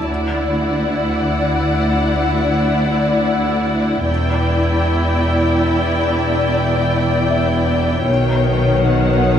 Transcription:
0.07 D2 E4 D5 F#5
4.07 E1 E2 E4 D5 G5
7.30 E5
8.07 B1 B2 D#3 C#5
8.88 F#5

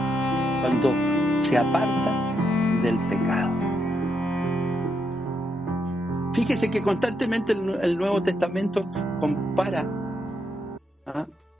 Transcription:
Already playing: C2 G2 C3 C4
0.31 E3
0.72 G2 D4
1.14 E3
1.54 C3 C4
1.96 G2
2.36 F1 F2 A3
2.79 C3
2.98 A3
3.21 F3
3.60 C3 G3
3.81 F3
4.03 F3
4.43 C3
4.84 F3
5.25 C3
5.67 F2
6.08 C3
6.49 A3
8.13 F3
8.95 C2
9.36 C3
9.77 A3

